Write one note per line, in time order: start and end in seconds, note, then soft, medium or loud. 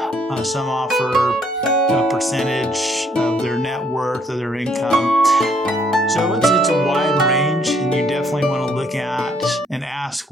0.00 0.33 F#2 medium
0.00 1.63 C#4 soft
0.00 0.12 E4 medium
0.00 0.37 A4 medium
0.13 0.39 E4 medium
0.36 1.08 F#2 medium
0.36 2.38 A4 medium
0.90 1.14 B4 medium
1.12 1.83 F#2 medium
1.12 1.38 C#5 medium
1.42 1.65 F#5 medium
1.63 3.36 C#4 medium
1.63 3.87 F#5 medium
1.89 2.59 F#2 medium
1.89 3.14 E4 medium
2.39 3.39 A4 medium
2.63 3.34 F#2 medium
3.16 3.37 E4 medium
3.39 4.10 F#2 medium
3.39 5.40 A4 medium
4.15 4.85 F#2 medium
4.66 6.39 C#4 medium
4.90 5.61 F#2 medium
4.90 6.39 E4 medium
4.90 5.40 C#6 medium
5.40 6.44 A4 medium
5.40 5.66 C6 medium
5.65 6.15 G#2 medium
5.65 5.91 B5 medium
5.93 6.16 A5 medium
6.15 6.41 A2 medium
6.15 6.42 F#5 medium
6.41 7.12 B2 medium
6.41 9.65 F#3 medium
6.41 7.66 D4 medium
6.41 7.92 A4 medium
6.41 8.41 D5 medium
6.41 6.67 E5 medium
6.68 6.92 B4 medium
6.95 7.17 A4 medium
7.17 7.87 B2 medium
7.17 7.91 F#4 loud
7.67 9.40 D4 medium
7.92 8.62 B2 medium
7.92 9.18 A4 medium
8.42 9.40 D5 medium
8.68 9.38 B2 medium
9.19 9.45 A4 medium
9.42 9.65 B2 medium
9.42 9.65 D5 medium